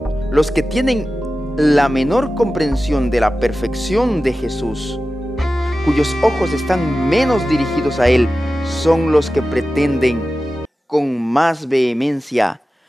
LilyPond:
<<
  \new Staff \with { instrumentName = "Synth texture" } { \time 4/4 \key des \lydian \tempo 4 = 90 r1 | r1 | <ees' ees''>1~ | <ees' ees''>1 | }
  \new Staff \with { instrumentName = "Vibraphone" } { \time 4/4 \key des \lydian ees''16 aes'16 ees''16 c''16 r8 f'16 c'16 r8 c'16 r16 c'16 f''16 ees''16 aes'16 | ees''16 c''16 r8 g'16 c'16 r8 c'16 r16 g'16 aes'16 c'16 c''16 aes'16 g'16 | r8 f'16 c'16 r8 c'16 r16 c'16 f''16 f'16 aes'16 des''16 c''16 r8 | ees'16 bes16 r8 bes16 r16 bes16 ees''16 ees'16 g'16 des''16 bes'16 r8 ees'16 bes16 | }
  \new Staff \with { instrumentName = "Cello" } { \time 4/4 \key des \lydian r1 | r1 | f'8 g'4. f'2 | des'2 r2 | }
  \new Staff \with { instrumentName = "Ambient pad" } { \clef bass \time 4/4 \key des \lydian << { <ees f f'>1 | <ees g''>1 | <des f f'>1 | <ees g g'>1 | } \\ { <aes c'>1~ | <aes c'>1 | <aes c'>1 | <bes des'>1 | } >> }
  \new Staff \with { instrumentName = "FM bass" } { \clef bass \time 4/4 \key des \lydian f,,1 | aes,,1 | des,1 | ees,1 | }
>>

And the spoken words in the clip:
los que tienen la menor comprensión de la perfección de Jesús, cuyos ojos están menos dirigidos a Él, son los que pretenden con más vehemencia